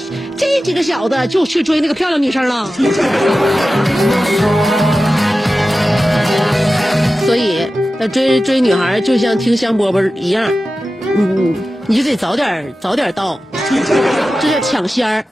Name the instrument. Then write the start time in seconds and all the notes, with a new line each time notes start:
steel-string acoustic guitar
Already playing: E3 E4 G4
0.09 C3 A#3
0.41 E4
0.62 C3 A#3
0.95 E4
1.16 C3
1.71 F2 D#4
2.27 F2 A3
2.64 F4
2.83 F2 G4
3.02 D#4
3.18 A3 G4
3.38 F2 G4
3.57 D#4
3.73 G4
3.90 F2 G4
4.11 D#4
4.27 A3 G4
4.46 F2 A4
4.83 D#4
5.02 F2 A3
5.38 D#4
5.58 A2
5.90 A#2
6.13 C3 E4
6.28 G4
6.46 G4
6.66 C3 A#3
7.20 C3 G4
7.39 D#4
7.56 A#3 G4
7.74 C3 G4
7.93 D#4
8.10 G4
8.28 C3 G4
8.47 D#4
8.62 G3 G4
8.71 A#3
8.83 C3 G4
9.17 A#3
9.37 C3 A#3
9.72 G4
9.91 C3
10.46 G2 G4
10.65 D#4
10.81 B3 F4
11.01 G2 G4
11.19 D#4
11.36 B3 F4
11.54 G2 G4
12.10 G2
12.62 F2 D#4
12.98 D#4
13.17 F2 A3
13.52 A3 D#4 G4
13.71 F2 D#4 G4
13.89 D#4 G4
14.09 A3 C4 A4
14.27 F2 C4 A4
14.46 C4 A4
14.62 D#4 C5